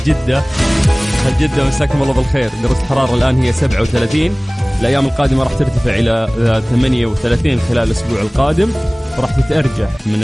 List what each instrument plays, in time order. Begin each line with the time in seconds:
Already playing: fingered electric bass C2
0.09 fingered electric bass E2, ukulele E4 G#4 B4, steel pan G#4 E5, kick, closed hi-hat
0.36 steel pan C5 A5, cross-stick, closed hi-hat
0.50 closed hi-hat
0.61 ukulele E4 G#4 D5, kick, closed hi-hat
0.87 fingered electric bass B1, ukulele E4 G#4 B4, steel pan B4 G#5, closed hi-hat
1.01 closed hi-hat
1.12 fingered electric bass B1, ukulele E4 G#4 B4, steel pan B4 G#5, kick, closed hi-hat
1.22 steel pan G#5
1.30 steel pan G#5
1.36 steel pan G#5, cross-stick, closed hi-hat
1.43 steel pan G#5
1.51 ukulele E4 G#4 B4, steel pan G#5, closed hi-hat
1.58 steel pan G#5
1.64 steel pan G#5, kick, closed hi-hat
1.74 steel pan G#5
1.90 ukulele E4 G#4 D5, steel pan C5 A5, closed hi-hat
1.99 steel pan A5
2.04 steel pan A5, cross-stick, closed hi-hat
2.13 fingered electric bass A1, ukulele E4 A4 C5, steel pan A5, kick, closed hi-hat
2.20 steel pan A5
2.27 steel pan A5
2.35 steel pan A5
2.42 steel pan A5, cross-stick, closed hi-hat
2.50 steel pan A5
2.55 steel pan A5, closed hi-hat
2.67 ukulele E4 A4 B4, steel pan A5, kick, closed hi-hat
2.73 steel pan A5
2.82 steel pan A5
2.89 fingered electric bass E2, ukulele E4 A4, steel pan A5
2.93 ukulele C5, steel pan A5, closed hi-hat
3.04 steel pan A5, cross-stick, closed hi-hat
3.10 steel pan A5
3.17 fingered electric bass E2, ukulele E4 A4 D5, steel pan A5, kick, snare
3.24 steel pan A5
3.32 steel pan A5
3.39 steel pan A5
3.44 steel pan A5, snare
3.57 ukulele E4 A4 C5
3.70 kick, snare
3.83 snare
3.95 ukulele E4 A4 C5, snare
4.09 snare
4.20 fingered electric bass G2, ukulele D4 G4 B4, kick, closed hi-hat
4.47 steel pan G5, cross-stick, closed hi-hat
4.57 ukulele D4 G4 B4, steel pan G5, closed hi-hat
4.65 steel pan G5
4.71 steel pan G5, kick, closed hi-hat
4.80 steel pan G5
4.87 steel pan G5
4.97 fingered electric bass D2, steel pan E5, closed hi-hat
5.07 steel pan E5
5.12 steel pan E5, closed hi-hat
5.22 fingered electric bass D2, steel pan E5, kick, cross-stick, closed hi-hat
5.31 steel pan E5
5.40 steel pan E5
5.45 steel pan E5
5.49 ukulele D4 G4 B4, steel pan E5, cross-stick, closed hi-hat
5.61 steel pan E5, closed hi-hat
5.76 steel pan D5, kick, closed hi-hat
5.89 ukulele D4 G4 D5
6.02 closed hi-hat
6.16 closed hi-hat
6.27 fingered electric bass A2, ukulele E4 A4 C#5, steel pan C#5, kick, closed hi-hat
6.54 steel pan A4, cross-stick, closed hi-hat
6.63 ukulele E4 A4 B4, steel pan A4
6.68 steel pan A4, closed hi-hat
6.75 steel pan A4
6.80 kick, cross-stick, closed hi-hat
6.84 steel pan A4
6.91 steel pan A4
7.05 fingered electric bass E2, steel pan A4, closed hi-hat
7.13 steel pan A4
7.19 steel pan A4, closed hi-hat
7.26 steel pan A4
7.31 fingered electric bass E2, steel pan A4, kick, cross-stick, closed hi-hat
7.44 steel pan A4
7.50 steel pan A4
7.57 ukulele E4 A4 C#5, steel pan A4, cross-stick, closed hi-hat
7.66 steel pan A4
7.71 closed hi-hat
7.75 steel pan A4
7.82 steel pan A4, kick, closed hi-hat
7.90 steel pan A4
7.96 ukulele E4 A4 C#5, steel pan A4
8.09 cross-stick, closed hi-hat
8.22 closed hi-hat
8.34 fingered electric bass D2, ukulele F4 A4 D5, kick, closed hi-hat
8.59 steel pan A4, cross-stick, closed hi-hat
8.69 steel pan A4
8.74 ukulele F4 A4 E5, steel pan A4, closed hi-hat
8.83 steel pan A4, kick, closed hi-hat
8.92 steel pan A4
9.00 steel pan A4
9.12 fingered electric bass A1, steel pan F5, closed hi-hat
9.20 steel pan F5
9.26 steel pan F5, closed hi-hat
9.34 steel pan F5
9.38 fingered electric bass A1, steel pan F5, kick, cross-stick, closed hi-hat
9.50 steel pan F5
9.63 ukulele F4 A4 D5, steel pan D5, cross-stick, closed hi-hat
9.72 steel pan D5
9.78 steel pan D5, closed hi-hat
9.86 steel pan D5, kick, closed hi-hat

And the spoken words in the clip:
جدة. أهل جدة مساكم الله بالخير. درجة الحرارة الآن هي 37 الأيام القادمة راح ترتفع إلى آه، 38 خلال الأسبوع القادم. وراح تتأرجح من